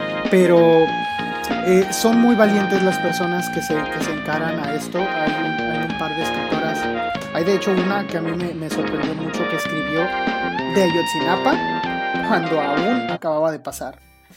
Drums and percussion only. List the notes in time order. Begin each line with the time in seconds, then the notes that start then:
0.10 ride
0.25 snare, ride, high conga
0.41 ride
0.56 hi-hat pedal, muted conga
0.73 ride
0.87 ride, muted conga, high conga
1.04 ride
1.18 kick, hi-hat pedal, muted conga
1.35 ride
1.49 snare, ride, high conga
1.67 ride
1.82 kick, snare, hi-hat pedal
1.98 ride
2.13 kick, ride, muted conga
2.29 snare, ride
2.44 hi-hat pedal
2.60 kick, ride
2.75 snare, ride, high conga, low conga
2.92 kick, ride
3.07 hi-hat pedal, muted conga, high conga
3.23 kick, ride
3.39 ride, muted conga
3.55 ride
3.70 kick, hi-hat pedal, muted conga, low conga
3.86 ride
4.01 snare, ride, high conga
4.17 ride
4.32 kick, hi-hat pedal
4.49 ride
4.64 kick, crash, muted conga
4.95 hi-hat pedal, ride
5.12 ride
5.27 snare, ride, high conga
5.44 snare
5.58 kick, hi-hat pedal, ride
5.75 ride
5.90 kick, ride, muted conga, high conga
6.21 snare, hi-hat pedal, ride, muted conga
6.36 ride
6.52 snare, ride, high conga
6.83 hi-hat pedal, ride, muted conga
7.15 kick, ride, muted conga
7.46 hi-hat pedal, ride
7.77 snare, ride, high conga
8.09 kick, hi-hat pedal, ride
8.40 kick, ride, muted conga
8.71 snare, hi-hat pedal, ride, muted conga, high conga
8.88 kick, ride
9.03 snare, ride, low conga
9.34 hi-hat pedal, ride, muted conga, high conga
9.50 ride
9.65 kick, ride
9.96 hi-hat pedal, ride
10.12 ride
10.27 snare, ride, high conga
10.59 kick, hi-hat pedal, ride
10.75 ride
10.89 kick, ride, muted conga, high conga
11.20 hi-hat pedal, ride, muted conga
11.36 ride
11.51 snare, ride, high conga
11.82 kick, hi-hat pedal, ride, muted conga
12.14 ride, muted conga
12.46 hi-hat pedal, ride
12.77 snare, ride, high conga
12.93 snare
13.09 kick, snare, hi-hat pedal, ride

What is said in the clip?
Pero eh, son muy valientes las personas que se, que se encaran a esto. Hay un, hay un par de escritoras. Hay de hecho una que a mí me, sorprendió mucho que escribió de Ayotzinapa cuando aún acababa de pasar.